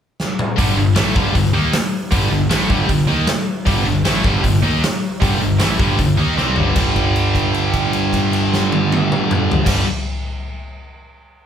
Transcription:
0.20 snare
0.39 mid tom
0.56 G1 G2 D3 G3, kick, open hi-hat
0.77 G1 G2 D3
0.95 A1 A2 E3 A3, snare, open hi-hat
1.15 G1 G2 D3 G3, kick
1.35 G1 G2 D3, kick, open hi-hat
1.45 snare
1.53 D#2 D#3 A#3 D#4
1.73 snare, open hi-hat
2.11 G1 G2 D3 G3, kick, open hi-hat
2.30 G1 G2 D3, snare
2.49 A1 A2 E3 A3, snare, open hi-hat
2.69 G1 G2 D3 G3, kick
2.89 G1 G2 D3, kick, open hi-hat
2.99 snare
3.08 D#2 D#3 A#3 D#4
3.27 snare, open hi-hat
3.66 G1 G2 D3 G3, kick, open hi-hat
3.86 G1 G2 D3, snare
4.04 A1 A2 E3 A3, snare, open hi-hat
4.24 G1 G2 D3 G3, kick
4.43 G1 G2 D3, kick, open hi-hat
4.55 snare
4.62 D#2 D#3 A#3 D#4
4.84 snare, open hi-hat
5.21 G1 G2 D3 G3, kick, open hi-hat
5.40 G1 G2 D3, snare
5.59 A1 A2 E3 A3, snare, open hi-hat
5.79 G1 G2 D3 G3, kick
5.98 G1 G2 D3, kick, open hi-hat
6.17 D#2 D#3 A#3 D#4
6.37 C2 C3 G3 C4, snare
6.56 G1 G2 D3 G3, floor tom
6.74 G1 G2 D3, kick, crash
6.79 G3
6.96 kick, crash
7.16 crash
7.35 kick, crash
7.54 crash
7.73 kick, crash
7.93 crash
8.13 kick, crash
8.33 crash
8.54 snare
8.72 high tom
8.92 high tom
9.12 mid tom
9.31 mid tom
9.51 floor tom
9.64 G1 G2 D3, kick, snare, crash
9.68 G3

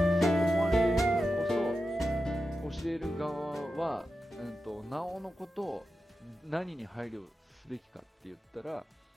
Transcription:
Already playing: F2 F3 D4 E4 A4 D5
0.21 D4 E4 A4 F5, cross-stick, closed hi-hat
0.27 E5
0.47 closed hi-hat
0.72 A#1 A#3 F4 A4, kick, closed hi-hat
0.97 G1 G3 F5, kick, cross-stick, closed hi-hat
1.23 G1 D5, closed hi-hat
1.49 A#3 F4 A4, closed hi-hat
1.74 D#5, closed hi-hat
1.86 E5
1.99 C2 C3 E3 A#3 D4, kick, cross-stick, closed hi-hat
2.25 E3 A#3 D4, closed hi-hat
2.52 closed hi-hat
2.77 E2, kick, cross-stick, closed hi-hat
3.02 F2 F3 A3 D4 G4 A4, kick, closed hi-hat
3.28 F2, closed hi-hat
3.53 A3 D4 G4 C5, cross-stick, closed hi-hat
3.80 closed hi-hat
4.05 C2 C3 D5, kick, closed hi-hat
4.31 A3 D4 G4, cross-stick, closed hi-hat
4.35 D5
4.56 closed hi-hat
4.82 F2 A3 D4 G4, kick, closed hi-hat
5.08 F2 F3 A3 D4 G4 C5, kick, cross-stick, closed hi-hat
5.33 F2 C5, closed hi-hat
5.59 A3 D4 G4 C5, closed hi-hat
5.84 D#5, kick, closed hi-hat
5.89 D5
6.10 C2 C3, kick, cross-stick, closed hi-hat
6.35 A3 D4 G4, closed hi-hat
6.61 kick
6.78 kick
6.87 F2
6.95 kick

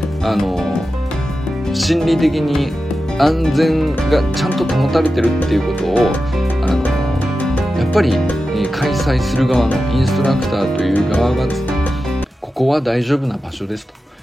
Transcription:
Already playing: D#2 D#3 G3 A#3 D4 G4 A#4
0.03 high bongo
0.20 G2 G3 D4 G4
0.39 C2, muted steel-string acoustic guitar stroke, high bongo
0.56 G2 G3 C4 D4 G4 D5, high bongo
0.75 G3 C4 D4 G4, high bongo, low bongo
0.83 C2
0.93 C4 C5, high bongo
1.11 C2 C3 D3 G3 C4 D4 G4, high bongo
1.29 C2, high bongo
1.47 G3 G4, high bongo
1.65 G2 G3 C4 D4 G4
1.82 F2 D#4 D#5, muted steel-string acoustic guitar stroke, high bongo
2.00 C2 D#3 G#3 C4 F4 G#4, high bongo
2.18 D#3 G#3 C4 F4, high bongo, low bongo
2.28 F2
2.37 D#3, high bongo
2.54 D#2 D#3 G3 D4 G4, high bongo
2.72 D#2 A#3 A#4, high bongo
2.91 high bongo
3.08 A#1 G3 D4 G4
3.26 C2, muted steel-string acoustic guitar stroke, high bongo
3.44 G2 G3 C4 D4 G4 D5, high bongo
3.62 G3 C4 D4 G4, high bongo, low bongo
3.71 C2
3.81 C4 C5, high bongo
3.98 C2 C3 D3 G3 C4 D4 G4 D5, cowbell
4.24 G2
4.33 D3 G3 C4 D4 G4 D5, cowbell
4.52 G3 C4 D4 G4, cowbell
4.61 C2
4.69 F2 G#3 G#4 C5, muted steel-string acoustic guitar stroke, cowbell
4.88 D#3 G#3 C4 D#4 F4 D#5
5.06 cowbell
5.24 D#3 G#3 C4 F4 D#5, cowbell
5.41 D#2 D#3 G3 D4 G4, cowbell
5.60 G3 G4 A#4
5.67 A#1
5.78 D#3 G3 D4 G4, cowbell
5.96 D3 G3 D4 G4 D5, cowbell
6.03 D2
6.12 C2, muted steel-string acoustic guitar stroke, cowbell
6.32 G3 C4 D4 G4 C5
6.50 G3 G4 C5, cowbell
6.68 G3 C4 D4 G4, cowbell
6.85 C2 C3 D3 G3 C4 D4 G4 D5, cowbell
7.12 G2
7.21 D3 G3 C4 D4 G4 D5, cowbell
7.40 G3 C4 D4 G4, cowbell
7.49 C2
7.57 F2 G#3 G#4 C5, muted steel-string acoustic guitar stroke, cowbell
7.74 D#3 G#3 C4 D#4 F4 D#5
7.93 cowbell
8.10 D#3 G#3 C4 F4 D#5, cowbell
8.28 D#2 D#3 G3 D4 G4, cowbell
8.47 G3 G4 A#4
8.56 A#1
8.64 D#3 G3 D4 G4, cowbell
8.82 D3 G3 D4 G4 D5, cowbell
8.91 D#2
9.00 C2, muted steel-string acoustic guitar stroke, cowbell
9.18 G1 G3 C4 D4 G4 C5
9.35 A#1 G3 G4 C5, cowbell
9.53 C2 G3 C4 D4 G4, cowbell
9.71 C2 C3 D3 G3 C4 D4 G4 D5, cowbell
9.98 G2
10.07 D3 G3 C4 D4 G4 D5, cowbell
10.25 G3 C4 D4 G4, cowbell
10.33 C2
10.42 F2 G#3 G#4 C5, muted steel-string acoustic guitar stroke, cowbell
10.60 D#3 G#3 C4 D#4 F4 D#5
10.79 cowbell
10.96 D#3 G#3 C4 F4 D#5, cowbell
11.14 D#2 D#3 G3 D4 G4, cowbell
11.33 G3 G4 A#4
11.40 A#1
11.50 D#3 G3 D4 G4, cowbell
11.68 D3 G3 D4 G4 D5, cowbell
11.76 D2
11.86 C2, muted steel-string acoustic guitar stroke, cowbell
12.04 G3 C4 D4 G4 C5

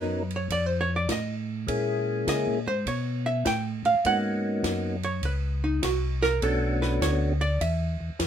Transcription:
Already playing: F#2 F#3 B3 C#4 D#4 A#4 B4
0.30 ride
0.36 C#5
0.50 F2 D5, kick, ride
0.66 C5
0.81 C#5
0.96 D5
1.09 A2 D#5, kick, snare, hi-hat pedal, ride
1.67 A#2 G#3 A#3 C#4 E4 G#4, kick, ride
2.27 C#3 D#5, kick, snare, hi-hat pedal, ride
2.47 A#2
2.67 G#2 C5
2.86 B2 C#5, kick, ride
3.26 E5
3.45 A2 G5, kick, snare, hi-hat pedal, ride
3.84 A2 F5, ride
4.05 G#2 A#3 B3 C#4 D#4 F#4 F#5, kick, ride
4.64 F#2, kick, snare, hi-hat pedal, ride
5.03 C#5, ride
5.23 C#2 B4, kick, ride
5.64 D#4
5.83 C2 F#4, kick, snare, hi-hat pedal, ride
6.22 A#4, snare
6.42 B1 A3 B3 C#4 D4 F#4 A4, kick, ride
6.82 B4, snare
7.01 D2 C#5, kick, snare, hi-hat pedal, ride
7.41 D5, ride
7.61 E2 E5, kick, ride
8.00 E2
8.19 F2, kick, snare, hi-hat pedal, ride

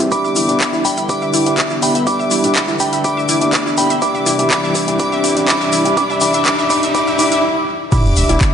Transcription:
Already playing: G3 G4
0.00 E2 E4, closed hi-hat
0.11 D3 B3 D4 E4 G4 E5 B5 D6, kick, closed hi-hat, riser, shaker
0.24 E1 E5, shaker
0.36 E1 E4, open hi-hat, shaker
0.49 E1 D4 G4 E5, closed hi-hat, shaker
0.60 E5, kick, clap, closed hi-hat, shaker
0.73 D1 E4, shaker
0.85 D4 G4 E5 G5 B5, kick, open hi-hat, shaker
0.97 D1 E5, closed hi-hat, shaker
1.09 D4 G4 E5 B5 D6, kick, closed hi-hat, shaker
1.21 E5, shaker
1.34 E4, open hi-hat, shaker
1.46 E1 D4 G4 E5, closed hi-hat, shaker
1.58 E5, kick, clap, closed hi-hat, shaker
1.70 E4, shaker
1.82 D4 G4 E5 G5 B5, open hi-hat, shaker
1.95 E5, closed hi-hat, shaker
2.07 D4 G4 E5 B5 D6, kick, closed hi-hat, shaker
2.19 E1 E5, shaker
2.31 E4, open hi-hat, shaker
2.44 D4 G4 E5, closed hi-hat, shaker
2.55 E5, kick, clap, closed hi-hat, shaker
2.68 E4, shaker
2.80 D4 G4 E5 G5 B5, kick, open hi-hat, shaker
2.93 E5, closed hi-hat, shaker
3.04 D4 G4 E5 B5 D6, kick, closed hi-hat, shaker
3.17 E5, shaker
3.29 E4, open hi-hat, shaker
3.41 D4 G4 E5, closed hi-hat, shaker
3.53 E5, kick, clap, closed hi-hat, shaker
3.66 E4, shaker
3.77 E1 D4 G4 E5 G5 B5, open hi-hat, shaker
3.90 E1 E5, closed hi-hat, shaker
4.02 C3 E3 G3 D4 E4 G4 E5 B5 D6, kick, closed hi-hat, shaker
4.15 E5, shaker
4.26 E4, open hi-hat, shaker
4.39 D4 G4 E5, closed hi-hat, shaker
4.51 B5 D6, kick, clap, closed hi-hat, shaker
4.64 E5, shaker
4.75 E4, kick, open hi-hat, shaker
4.88 D4 G4 E5, closed hi-hat, shaker
4.99 D4 G4 E5 B5 D6, kick, closed hi-hat, shaker
5.12 E5, shaker
5.24 E4, open hi-hat, shaker
5.37 D4 G4 E5, closed hi-hat, shaker
5.48 D4 G4 E5 B5 D6, kick, clap, closed hi-hat, shaker
5.61 E5, shaker
5.73 E4, open hi-hat, shaker
5.85 D4 G4 E5, closed hi-hat, shaker
5.97 D4 G4 E5 B5 D6, kick, closed hi-hat, shaker
6.10 E5, shaker
6.21 D4 G4 E5 B5 D6, open hi-hat, shaker
6.33 E5, closed hi-hat, shaker
6.45 D4 G4 B5 D6, kick, clap, closed hi-hat, shaker
6.59 E5, shaker
6.70 D4 G4 E5 B5 D6, kick, open hi-hat, shaker
6.83 E5, closed hi-hat, shaker
6.94 D4 G4 E5 B5 D6, kick, closed hi-hat, shaker
7.07 E5, shaker
7.19 E2 D4 G4 E5 B5 D6, open hi-hat, shaker
7.32 E5, closed hi-hat, shaker
7.92 D3 G3 B3 D4 E4 G4 E5 B5 D6, kick, closed hi-hat, crash, sub drop, shaker
8.05 E1, shaker
8.16 E1 E5 E6, open hi-hat, shaker
8.29 E1 D4 E4 G4 E5, closed hi-hat, shaker
8.41 kick, clap, closed hi-hat, shaker

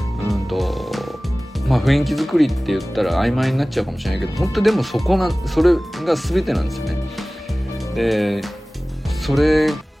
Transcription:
Already playing: A#5
0.00 A#1
0.17 G2 F3 A#3 A4
0.30 G1 G2 F3 A3 A#3, kick, closed hi-hat
0.60 C6, kick, closed hi-hat
0.93 D6, snare, clap, closed hi-hat
1.24 A#1 G2 F3 A#3 A4, kick, closed hi-hat
1.55 C2 C3 A#3 D#4 D5, kick, closed hi-hat
1.87 kick, closed hi-hat
2.06 closed hi-hat
2.18 snare, clap, closed hi-hat
2.49 C2, kick, snare, closed hi-hat
2.65 C3 A#3 D#4 D5
2.79 A#1 A#2 G#3 C#4 C5, closed hi-hat
3.10 G#1, kick, closed hi-hat
3.43 A#1, snare, clap, closed hi-hat
3.74 F1, closed hi-hat
4.03 G1 G2 F3 A#3 A4, kick, closed hi-hat
4.35 C6, kick, closed hi-hat
4.67 D6, snare, clap, closed hi-hat
4.88 C6
4.99 A#1 A#5, kick, closed hi-hat
5.17 G2 F3 A#3 A4
5.30 G1 G2 F3 A3 A#3, kick, closed hi-hat
5.60 C6, kick, closed hi-hat
5.93 D6, snare, clap, closed hi-hat
6.24 A#1 G2 F3 A#3 A4, kick, closed hi-hat
6.55 C2 C3 A#3 D#4 D5, kick, closed hi-hat
6.87 kick, closed hi-hat
7.18 snare, clap, closed hi-hat
7.49 C2, kick, closed hi-hat
7.65 C3 A#3 D#4 D5
7.79 A#1 A#2 G#3 C#4 C5, closed hi-hat
8.11 closed hi-hat
8.43 snare, clap, closed hi-hat
8.74 F1, closed hi-hat
9.04 G1 G2 F3 A#3 A4, kick, closed hi-hat
9.36 C6, kick, closed hi-hat
9.67 D6, snare, clap, closed hi-hat

